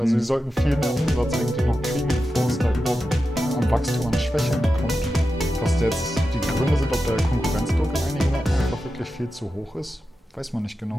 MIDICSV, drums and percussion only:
0, 0, Header, 1, 2, 480
1, 0, Start_track
1, 0, Key_signature, 2, "minor"
1, 0, Tempo, 508475
1, 543, Time_signature, 4, 2, 24, 8
1, 9752, End_track
2, 0, Start_track
2, 0, Title_t, "Drums"
2, 540, Note_on_c, 9, 36, 105
2, 543, Note_on_c, 9, 42, 48
2, 634, Note_off_c, 9, 36, 0
2, 637, Note_off_c, 9, 42, 0
2, 674, Note_on_c, 9, 63, 82
2, 677, Note_on_c, 9, 42, 24
2, 769, Note_off_c, 9, 63, 0
2, 771, Note_off_c, 9, 42, 0
2, 782, Note_on_c, 9, 46, 95
2, 877, Note_off_c, 9, 46, 0
2, 910, Note_on_c, 9, 64, 79
2, 918, Note_on_c, 9, 38, 35
2, 918, Note_on_c, 9, 42, 51
2, 1005, Note_off_c, 9, 64, 0
2, 1012, Note_off_c, 9, 38, 0
2, 1012, Note_off_c, 9, 42, 0
2, 1019, Note_on_c, 9, 36, 111
2, 1022, Note_on_c, 9, 38, 114
2, 1023, Note_on_c, 9, 42, 49
2, 1114, Note_off_c, 9, 36, 0
2, 1117, Note_off_c, 9, 38, 0
2, 1117, Note_off_c, 9, 42, 0
2, 1157, Note_on_c, 9, 42, 25
2, 1252, Note_off_c, 9, 42, 0
2, 1262, Note_on_c, 9, 46, 99
2, 1268, Note_on_c, 9, 63, 74
2, 1357, Note_off_c, 9, 46, 0
2, 1363, Note_off_c, 9, 63, 0
2, 1396, Note_on_c, 9, 42, 50
2, 1490, Note_off_c, 9, 42, 0
2, 1499, Note_on_c, 9, 36, 98
2, 1501, Note_on_c, 9, 42, 52
2, 1594, Note_off_c, 9, 36, 0
2, 1595, Note_off_c, 9, 42, 0
2, 1636, Note_on_c, 9, 42, 25
2, 1731, Note_off_c, 9, 42, 0
2, 1740, Note_on_c, 9, 46, 94
2, 1835, Note_off_c, 9, 46, 0
2, 1876, Note_on_c, 9, 42, 51
2, 1971, Note_off_c, 9, 42, 0
2, 1979, Note_on_c, 9, 36, 105
2, 1984, Note_on_c, 9, 38, 114
2, 1984, Note_on_c, 9, 42, 50
2, 2074, Note_off_c, 9, 36, 0
2, 2079, Note_off_c, 9, 38, 0
2, 2079, Note_off_c, 9, 42, 0
2, 2118, Note_on_c, 9, 42, 24
2, 2213, Note_off_c, 9, 42, 0
2, 2219, Note_on_c, 9, 64, 70
2, 2221, Note_on_c, 9, 63, 64
2, 2223, Note_on_c, 9, 46, 96
2, 2313, Note_off_c, 9, 64, 0
2, 2316, Note_off_c, 9, 63, 0
2, 2317, Note_off_c, 9, 46, 0
2, 2347, Note_on_c, 9, 63, 74
2, 2356, Note_on_c, 9, 64, 86
2, 2357, Note_on_c, 9, 42, 51
2, 2441, Note_off_c, 9, 63, 0
2, 2451, Note_off_c, 9, 42, 0
2, 2451, Note_off_c, 9, 64, 0
2, 2459, Note_on_c, 9, 36, 111
2, 2464, Note_on_c, 9, 42, 46
2, 2554, Note_off_c, 9, 36, 0
2, 2559, Note_off_c, 9, 42, 0
2, 2593, Note_on_c, 9, 63, 88
2, 2595, Note_on_c, 9, 42, 23
2, 2687, Note_off_c, 9, 63, 0
2, 2690, Note_off_c, 9, 42, 0
2, 2703, Note_on_c, 9, 46, 100
2, 2797, Note_off_c, 9, 46, 0
2, 2837, Note_on_c, 9, 42, 49
2, 2840, Note_on_c, 9, 64, 82
2, 2931, Note_off_c, 9, 42, 0
2, 2934, Note_off_c, 9, 64, 0
2, 2939, Note_on_c, 9, 36, 119
2, 2943, Note_on_c, 9, 38, 115
2, 2943, Note_on_c, 9, 42, 50
2, 3033, Note_off_c, 9, 36, 0
2, 3037, Note_off_c, 9, 38, 0
2, 3037, Note_off_c, 9, 42, 0
2, 3075, Note_on_c, 9, 42, 25
2, 3169, Note_off_c, 9, 42, 0
2, 3180, Note_on_c, 9, 46, 102
2, 3181, Note_on_c, 9, 63, 78
2, 3275, Note_off_c, 9, 46, 0
2, 3275, Note_off_c, 9, 63, 0
2, 3315, Note_on_c, 9, 42, 48
2, 3409, Note_off_c, 9, 42, 0
2, 3419, Note_on_c, 9, 36, 107
2, 3421, Note_on_c, 9, 42, 51
2, 3513, Note_off_c, 9, 36, 0
2, 3516, Note_off_c, 9, 42, 0
2, 3555, Note_on_c, 9, 42, 25
2, 3650, Note_off_c, 9, 42, 0
2, 3661, Note_on_c, 9, 46, 100
2, 3755, Note_off_c, 9, 46, 0
2, 3793, Note_on_c, 9, 42, 49
2, 3888, Note_off_c, 9, 42, 0
2, 3899, Note_on_c, 9, 36, 109
2, 3901, Note_on_c, 9, 38, 117
2, 3901, Note_on_c, 9, 42, 52
2, 3993, Note_off_c, 9, 36, 0
2, 3996, Note_off_c, 9, 38, 0
2, 3996, Note_off_c, 9, 42, 0
2, 4036, Note_on_c, 9, 42, 25
2, 4130, Note_off_c, 9, 42, 0
2, 4140, Note_on_c, 9, 46, 104
2, 4146, Note_on_c, 9, 63, 62
2, 4147, Note_on_c, 9, 64, 69
2, 4235, Note_off_c, 9, 46, 0
2, 4240, Note_off_c, 9, 63, 0
2, 4242, Note_off_c, 9, 64, 0
2, 4272, Note_on_c, 9, 42, 51
2, 4275, Note_on_c, 9, 64, 95
2, 4276, Note_on_c, 9, 63, 80
2, 4367, Note_off_c, 9, 42, 0
2, 4369, Note_off_c, 9, 64, 0
2, 4371, Note_off_c, 9, 63, 0
2, 4378, Note_on_c, 9, 36, 120
2, 4381, Note_on_c, 9, 42, 48
2, 4473, Note_off_c, 9, 36, 0
2, 4475, Note_off_c, 9, 42, 0
2, 4515, Note_on_c, 9, 63, 85
2, 4517, Note_on_c, 9, 42, 23
2, 4609, Note_off_c, 9, 63, 0
2, 4611, Note_off_c, 9, 42, 0
2, 4623, Note_on_c, 9, 46, 105
2, 4717, Note_off_c, 9, 46, 0
2, 4757, Note_on_c, 9, 38, 35
2, 4757, Note_on_c, 9, 42, 47
2, 4757, Note_on_c, 9, 64, 86
2, 4851, Note_off_c, 9, 38, 0
2, 4851, Note_off_c, 9, 42, 0
2, 4851, Note_off_c, 9, 64, 0
2, 4859, Note_on_c, 9, 36, 122
2, 4863, Note_on_c, 9, 38, 114
2, 4863, Note_on_c, 9, 42, 50
2, 4954, Note_off_c, 9, 36, 0
2, 4958, Note_off_c, 9, 38, 0
2, 4958, Note_off_c, 9, 42, 0
2, 4998, Note_on_c, 9, 42, 24
2, 5092, Note_off_c, 9, 42, 0
2, 5104, Note_on_c, 9, 46, 106
2, 5104, Note_on_c, 9, 63, 76
2, 5198, Note_off_c, 9, 46, 0
2, 5198, Note_off_c, 9, 63, 0
2, 5239, Note_on_c, 9, 42, 48
2, 5334, Note_off_c, 9, 42, 0
2, 5340, Note_on_c, 9, 36, 114
2, 5344, Note_on_c, 9, 42, 48
2, 5434, Note_off_c, 9, 36, 0
2, 5438, Note_off_c, 9, 42, 0
2, 5481, Note_on_c, 9, 42, 25
2, 5575, Note_off_c, 9, 42, 0
2, 5585, Note_on_c, 9, 46, 104
2, 5680, Note_off_c, 9, 46, 0
2, 5718, Note_on_c, 9, 42, 48
2, 5813, Note_off_c, 9, 42, 0
2, 5820, Note_on_c, 9, 36, 117
2, 5826, Note_on_c, 9, 38, 117
2, 5826, Note_on_c, 9, 42, 49
2, 5915, Note_off_c, 9, 36, 0
2, 5921, Note_off_c, 9, 38, 0
2, 5921, Note_off_c, 9, 42, 0
2, 5961, Note_on_c, 9, 42, 23
2, 6056, Note_off_c, 9, 42, 0
2, 6064, Note_on_c, 9, 63, 69
2, 6067, Note_on_c, 9, 46, 106
2, 6076, Note_on_c, 9, 64, 74
2, 6158, Note_off_c, 9, 63, 0
2, 6161, Note_off_c, 9, 46, 0
2, 6171, Note_off_c, 9, 64, 0
2, 6199, Note_on_c, 9, 63, 82
2, 6201, Note_on_c, 9, 42, 49
2, 6203, Note_on_c, 9, 64, 85
2, 6293, Note_off_c, 9, 63, 0
2, 6296, Note_off_c, 9, 42, 0
2, 6298, Note_off_c, 9, 64, 0
2, 6301, Note_on_c, 9, 36, 120
2, 6306, Note_on_c, 9, 42, 46
2, 6395, Note_off_c, 9, 36, 0
2, 6401, Note_off_c, 9, 42, 0
2, 6441, Note_on_c, 9, 42, 22
2, 6442, Note_on_c, 9, 63, 88
2, 6536, Note_off_c, 9, 42, 0
2, 6536, Note_off_c, 9, 63, 0
2, 6546, Note_on_c, 9, 46, 103
2, 6640, Note_off_c, 9, 46, 0
2, 6680, Note_on_c, 9, 42, 49
2, 6685, Note_on_c, 9, 64, 81
2, 6775, Note_off_c, 9, 42, 0
2, 6779, Note_off_c, 9, 64, 0
2, 6781, Note_on_c, 9, 36, 122
2, 6786, Note_on_c, 9, 38, 112
2, 6786, Note_on_c, 9, 42, 48
2, 6876, Note_off_c, 9, 36, 0
2, 6880, Note_off_c, 9, 38, 0
2, 6880, Note_off_c, 9, 42, 0
2, 6922, Note_on_c, 9, 42, 24
2, 7016, Note_off_c, 9, 42, 0
2, 7026, Note_on_c, 9, 63, 86
2, 7027, Note_on_c, 9, 46, 105
2, 7120, Note_off_c, 9, 63, 0
2, 7122, Note_off_c, 9, 46, 0
2, 7161, Note_on_c, 9, 42, 49
2, 7255, Note_off_c, 9, 42, 0
2, 7262, Note_on_c, 9, 36, 112
2, 7269, Note_on_c, 9, 42, 47
2, 7356, Note_off_c, 9, 36, 0
2, 7363, Note_off_c, 9, 42, 0
2, 7405, Note_on_c, 9, 42, 25
2, 7499, Note_off_c, 9, 42, 0
2, 7510, Note_on_c, 9, 46, 100
2, 7605, Note_off_c, 9, 46, 0
2, 7644, Note_on_c, 9, 42, 50
2, 7738, Note_off_c, 9, 42, 0
2, 7742, Note_on_c, 9, 36, 117
2, 7749, Note_on_c, 9, 38, 112
2, 7750, Note_on_c, 9, 42, 51
2, 7836, Note_off_c, 9, 36, 0
2, 7844, Note_off_c, 9, 38, 0
2, 7844, Note_off_c, 9, 42, 0
2, 7883, Note_on_c, 9, 42, 23
2, 7977, Note_off_c, 9, 42, 0
2, 7982, Note_on_c, 9, 64, 75
2, 7983, Note_on_c, 9, 36, 110
2, 7987, Note_on_c, 9, 49, 81
2, 7990, Note_on_c, 9, 63, 66
2, 8077, Note_off_c, 9, 36, 0
2, 8077, Note_off_c, 9, 64, 0
2, 8082, Note_off_c, 9, 49, 0
2, 8084, Note_off_c, 9, 63, 0
2, 8120, Note_on_c, 9, 63, 84
2, 8121, Note_on_c, 9, 64, 87
2, 8215, Note_off_c, 9, 63, 0
2, 8216, Note_off_c, 9, 64, 0
2, 9752, End_track
0, 0, End_of_file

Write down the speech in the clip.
Also die mhm. sollten viel mehr Umsatz eigentlich noch kriegen, bevor es da überhaupt am Wachstum, an Schwächeln kommt. Was jetzt die Gründe sind, ob der Konkurrenzdruck in einigen Märkten einfach wirklich viel zu hoch ist, weiß man nicht genau.